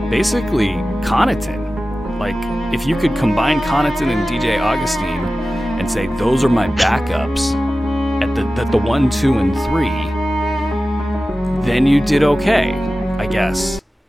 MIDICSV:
0, 0, Header, 1, 4, 480
1, 0, Start_track
1, 0, Tempo, 576923
1, 1710, Time_signature, 4, 2, 24, 8
1, 11474, End_track
2, 0, Start_track
2, 0, Title_t, "Cello"
2, 0, Program_c, 0, 42
2, 0, Note_on_c, 0, 56, 104
2, 521, Note_on_c, 0, 54, 84
2, 534, Note_off_c, 0, 56, 0
2, 752, Note_on_c, 0, 56, 91
2, 765, Note_off_c, 0, 54, 0
2, 1471, Note_off_c, 0, 56, 0
2, 1703, Note_on_c, 0, 58, 110
2, 2422, Note_on_c, 0, 61, 90
2, 2434, Note_off_c, 0, 58, 0
2, 2676, Note_on_c, 0, 63, 107
2, 2688, Note_off_c, 0, 61, 0
2, 3386, Note_on_c, 0, 65, 109
2, 3399, Note_off_c, 0, 63, 0
2, 3628, Note_off_c, 0, 65, 0
2, 3635, Note_on_c, 0, 63, 109
2, 4351, Note_on_c, 0, 58, 103
2, 4364, Note_off_c, 0, 63, 0
2, 5065, Note_off_c, 0, 58, 0
2, 5070, Note_on_c, 0, 58, 102
2, 5557, Note_on_c, 0, 56, 101
2, 5570, Note_off_c, 0, 58, 0
2, 5790, Note_on_c, 0, 59, 85
2, 5803, Note_off_c, 0, 56, 0
2, 6031, Note_on_c, 0, 61, 99
2, 6044, Note_off_c, 0, 59, 0
2, 6511, Note_off_c, 0, 61, 0
2, 6517, Note_on_c, 0, 61, 106
2, 7000, Note_on_c, 0, 58, 104
2, 7013, Note_off_c, 0, 61, 0
2, 7486, Note_on_c, 0, 56, 97
2, 7499, Note_off_c, 0, 58, 0
2, 7716, Note_on_c, 0, 61, 92
2, 7728, Note_off_c, 0, 56, 0
2, 7950, Note_off_c, 0, 61, 0
2, 7955, Note_on_c, 0, 63, 95
2, 8399, Note_off_c, 0, 63, 0
2, 8420, Note_on_c, 0, 63, 106
2, 8914, Note_on_c, 0, 56, 96
2, 8927, Note_off_c, 0, 63, 0
2, 9321, Note_off_c, 0, 56, 0
2, 9321, Note_on_c, 0, 56, 65
2, 9391, Note_on_c, 0, 54, 93
2, 9403, Note_off_c, 0, 56, 0
2, 9636, Note_on_c, 0, 56, 96
2, 9648, Note_off_c, 0, 54, 0
2, 10351, Note_on_c, 0, 58, 105
2, 10363, Note_off_c, 0, 56, 0
2, 10830, Note_on_c, 0, 54, 88
2, 10842, Note_off_c, 0, 58, 0
2, 11303, Note_on_c, 0, 55, 95
2, 11316, Note_off_c, 0, 54, 0
2, 11474, Note_off_c, 0, 55, 0
2, 11474, End_track
3, 0, Start_track
3, 0, Title_t, "Grand piano"
3, 0, Program_c, 1, 0
3, 0, Control_c, 1, 64, 127
3, 0, Note_on_c, 1, 56, 78
3, 0, Note_on_c, 1, 59, 69
3, 0, Note_on_c, 1, 63, 71
3, 22, Note_off_c, 1, 63, 0
3, 22, Note_on_c, 1, 63, 65
3, 94, Note_off_c, 1, 63, 0
3, 138, Note_off_c, 1, 56, 0
3, 138, Note_on_c, 1, 56, 67
3, 212, Note_off_c, 1, 56, 0
3, 259, Note_on_c, 1, 63, 74
3, 378, Note_off_c, 1, 63, 0
3, 500, Note_on_c, 1, 56, 88
3, 619, Note_off_c, 1, 56, 0
3, 625, Note_off_c, 1, 59, 0
3, 625, Note_on_c, 1, 59, 72
3, 696, Note_off_c, 1, 59, 0
3, 747, Note_on_c, 1, 56, 69
3, 862, Note_off_c, 1, 56, 0
3, 987, Note_on_c, 1, 63, 65
3, 1057, Note_off_c, 1, 63, 0
3, 1109, Note_on_c, 1, 56, 63
3, 1178, Note_off_c, 1, 56, 0
3, 1230, Note_on_c, 1, 63, 74
3, 1344, Note_off_c, 1, 63, 0
3, 1471, Note_on_c, 1, 56, 90
3, 1584, Note_off_c, 1, 56, 0
3, 1588, Note_on_c, 1, 59, 70
3, 1658, Note_off_c, 1, 59, 0
3, 1706, Note_on_c, 1, 53, 80
3, 1720, Control_c, 1, 64, 0
3, 1822, Note_off_c, 1, 53, 0
3, 1875, Control_c, 1, 64, 127
3, 1954, Note_on_c, 1, 65, 66
3, 2020, Note_off_c, 1, 65, 0
3, 2074, Note_on_c, 1, 53, 64
3, 2140, Note_off_c, 1, 53, 0
3, 2191, Note_on_c, 1, 65, 71
3, 2304, Note_off_c, 1, 65, 0
3, 2432, Note_on_c, 1, 53, 90
3, 2545, Note_off_c, 1, 53, 0
3, 2550, Note_on_c, 1, 63, 71
3, 2618, Note_off_c, 1, 63, 0
3, 2672, Note_on_c, 1, 53, 73
3, 2785, Note_off_c, 1, 53, 0
3, 2910, Note_on_c, 1, 65, 63
3, 2978, Note_off_c, 1, 65, 0
3, 3029, Note_on_c, 1, 53, 68
3, 3098, Note_off_c, 1, 53, 0
3, 3149, Note_on_c, 1, 65, 78
3, 3263, Note_off_c, 1, 65, 0
3, 3388, Note_on_c, 1, 53, 86
3, 3503, Note_off_c, 1, 53, 0
3, 3510, Note_on_c, 1, 63, 70
3, 3578, Note_off_c, 1, 63, 0
3, 3633, Note_on_c, 1, 53, 79
3, 3745, Note_off_c, 1, 53, 0
3, 3872, Note_on_c, 1, 65, 70
3, 3939, Note_off_c, 1, 65, 0
3, 3996, Note_on_c, 1, 53, 67
3, 4061, Note_off_c, 1, 53, 0
3, 4121, Note_on_c, 1, 65, 69
3, 4229, Note_off_c, 1, 65, 0
3, 4353, Note_on_c, 1, 53, 94
3, 4465, Note_off_c, 1, 53, 0
3, 4476, Note_on_c, 1, 63, 73
3, 4541, Note_off_c, 1, 63, 0
3, 4597, Note_on_c, 1, 53, 70
3, 4708, Note_off_c, 1, 53, 0
3, 4834, Note_on_c, 1, 65, 67
3, 4901, Note_off_c, 1, 65, 0
3, 4957, Note_on_c, 1, 53, 66
3, 5022, Note_off_c, 1, 53, 0
3, 5077, Note_on_c, 1, 65, 77
3, 5188, Note_off_c, 1, 65, 0
3, 5312, Note_on_c, 1, 53, 85
3, 5425, Note_off_c, 1, 53, 0
3, 5433, Note_on_c, 1, 63, 73
3, 5500, Note_off_c, 1, 63, 0
3, 5548, Note_on_c, 1, 56, 75
3, 5560, Control_c, 1, 64, 0
3, 5663, Note_off_c, 1, 56, 0
3, 5691, Control_c, 1, 64, 127
3, 5786, Note_on_c, 1, 68, 68
3, 5856, Note_off_c, 1, 68, 0
3, 5908, Note_on_c, 1, 56, 67
3, 5978, Note_off_c, 1, 56, 0
3, 6029, Note_on_c, 1, 68, 70
3, 6143, Note_off_c, 1, 68, 0
3, 6268, Note_on_c, 1, 56, 87
3, 6383, Note_off_c, 1, 56, 0
3, 6391, Note_on_c, 1, 63, 74
3, 6459, Note_off_c, 1, 63, 0
3, 6512, Note_on_c, 1, 56, 72
3, 6625, Note_off_c, 1, 56, 0
3, 6753, Note_on_c, 1, 68, 67
3, 6820, Note_off_c, 1, 68, 0
3, 6870, Note_on_c, 1, 56, 66
3, 6938, Note_off_c, 1, 56, 0
3, 6983, Note_on_c, 1, 68, 74
3, 7101, Note_off_c, 1, 68, 0
3, 7224, Note_on_c, 1, 56, 89
3, 7341, Note_off_c, 1, 56, 0
3, 7350, Note_on_c, 1, 63, 73
3, 7418, Note_off_c, 1, 63, 0
3, 7470, Note_on_c, 1, 56, 76
3, 7584, Note_off_c, 1, 56, 0
3, 7711, Note_on_c, 1, 68, 70
3, 7779, Note_off_c, 1, 68, 0
3, 7834, Note_on_c, 1, 56, 70
3, 7900, Note_off_c, 1, 56, 0
3, 7951, Note_on_c, 1, 68, 80
3, 8065, Note_off_c, 1, 68, 0
3, 8195, Note_on_c, 1, 56, 87
3, 8307, Note_off_c, 1, 56, 0
3, 8313, Note_on_c, 1, 63, 75
3, 8380, Note_off_c, 1, 63, 0
3, 8436, Note_on_c, 1, 56, 72
3, 8547, Note_off_c, 1, 56, 0
3, 8667, Note_on_c, 1, 68, 64
3, 8737, Note_off_c, 1, 68, 0
3, 8795, Note_on_c, 1, 56, 73
3, 8861, Note_off_c, 1, 56, 0
3, 8913, Note_on_c, 1, 68, 82
3, 9025, Note_off_c, 1, 68, 0
3, 9147, Note_on_c, 1, 56, 96
3, 9263, Note_off_c, 1, 56, 0
3, 9270, Note_on_c, 1, 63, 74
3, 9338, Note_off_c, 1, 63, 0
3, 9391, Note_on_c, 1, 54, 84
3, 9400, Control_c, 1, 64, 0
3, 9505, Note_off_c, 1, 54, 0
3, 9525, Control_c, 1, 64, 127
3, 9627, Note_on_c, 1, 66, 68
3, 9697, Note_off_c, 1, 66, 0
3, 9749, Note_on_c, 1, 54, 67
3, 9818, Note_off_c, 1, 54, 0
3, 9866, Note_on_c, 1, 66, 73
3, 9982, Note_off_c, 1, 66, 0
3, 10103, Note_on_c, 1, 54, 98
3, 10220, Note_off_c, 1, 54, 0
3, 10223, Note_on_c, 1, 61, 71
3, 10295, Note_off_c, 1, 61, 0
3, 10352, Note_on_c, 1, 54, 80
3, 10465, Note_off_c, 1, 54, 0
3, 10585, Note_on_c, 1, 66, 70
3, 10656, Note_off_c, 1, 66, 0
3, 10708, Note_on_c, 1, 54, 70
3, 10777, Note_off_c, 1, 54, 0
3, 10831, Note_on_c, 1, 66, 75
3, 10945, Note_off_c, 1, 66, 0
3, 11066, Note_on_c, 1, 54, 91
3, 11182, Note_off_c, 1, 54, 0
3, 11186, Note_on_c, 1, 61, 72
3, 11256, Note_off_c, 1, 61, 0
3, 11310, Note_on_c, 1, 55, 84
3, 11322, Control_c, 1, 64, 0
3, 11424, Note_off_c, 1, 55, 0
3, 11474, End_track
4, 0, Start_track
4, 0, Title_t, "Sub bass"
4, 0, Program_c, 2, 38
4, 0, Note_on_c, 2, 32, 81
4, 1683, Note_off_c, 2, 32, 0
4, 1709, Note_on_c, 2, 27, 86
4, 5525, Note_off_c, 2, 27, 0
4, 5547, Note_on_c, 2, 37, 82
4, 9364, Note_off_c, 2, 37, 0
4, 9389, Note_on_c, 2, 30, 82
4, 11286, Note_off_c, 2, 30, 0
4, 11308, Note_on_c, 2, 27, 79
4, 11474, Note_off_c, 2, 27, 0
4, 11474, End_track
0, 0, End_of_file